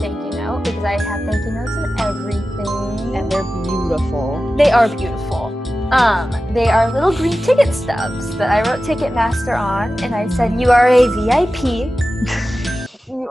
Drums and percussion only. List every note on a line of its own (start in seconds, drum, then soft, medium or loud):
0.32 tambourine medium
0.48 floor tom medium
0.65 snare loud
0.65 tambourine loud
0.82 floor tom medium
0.98 kick medium
0.98 tambourine medium
1.15 floor tom medium
1.32 kick loud
1.32 floor tom loud
1.32 tambourine medium
1.81 floor tom medium
1.98 snare loud
1.98 tambourine medium
2.31 kick loud
2.31 floor tom medium
2.31 tambourine medium
2.65 tambourine medium
2.98 tambourine medium
3.14 floor tom medium
3.31 snare loud
3.31 tambourine loud
3.64 tambourine medium
3.81 floor tom medium
3.98 kick loud
3.98 floor tom loud
3.98 tambourine medium
4.48 floor tom medium
4.64 snare loud
4.64 tambourine medium
4.98 floor tom medium
4.98 tambourine medium
5.31 kick medium
5.31 tambourine medium
5.65 tambourine medium
5.82 floor tom medium
5.98 snare loud
5.98 tambourine medium
6.31 kick medium
6.31 tambourine medium
6.49 floor tom medium
6.65 kick loud
6.65 floor tom loud
6.65 tambourine medium
7.14 floor tom medium
7.32 snare loud
7.32 tambourine loud
7.65 kick loud
7.65 floor tom medium
7.65 tambourine medium
7.98 tambourine medium
8.31 tambourine medium
8.48 floor tom medium
8.64 snare loud
8.64 tambourine loud
8.98 tambourine medium
9.15 floor tom medium
9.31 kick loud
9.31 floor tom loud
9.31 tambourine medium
9.81 floor tom medium
9.98 snare loud
9.98 tambourine loud
10.31 floor tom medium
10.31 tambourine medium
10.65 kick medium
10.65 tambourine medium
10.98 tambourine medium
11.14 floor tom medium
11.31 snare loud
11.31 tambourine loud
11.48 floor tom medium
11.65 kick medium
11.65 tambourine medium
11.82 floor tom medium
11.98 kick loud
11.98 floor tom loud
11.98 tambourine medium
12.48 floor tom medium
12.64 snare loud
12.64 tambourine loud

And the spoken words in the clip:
thank you note because I have thank you notes and everything. and they're beautiful. they are beautiful. Um, they are little green ticket stubs that I wrote Ticketmaster on, and I said, Mhm. "You are a VIP. You